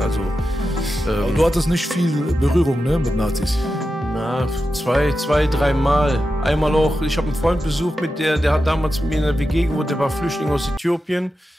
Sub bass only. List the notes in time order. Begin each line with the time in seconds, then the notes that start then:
Already playing: A1
0.22 E1
1.53 E1
2.29 D2
2.88 E1
3.05 E1
3.43 A1
4.56 E1
4.94 A1
5.32 A1
6.30 E1
7.60 E1
8.36 D2
8.74 G1
9.12 A1
9.50 A1
10.64 E1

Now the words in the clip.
Also Aber du hattest nicht viel Berührung ne, mit Nazis. na, zwei, zwei, dreimal. Einmal auch, ich habe einen Freund besucht, mit der, der hat damals mit mir in der WG gewohnt, der war Flüchtling aus Äthiopien,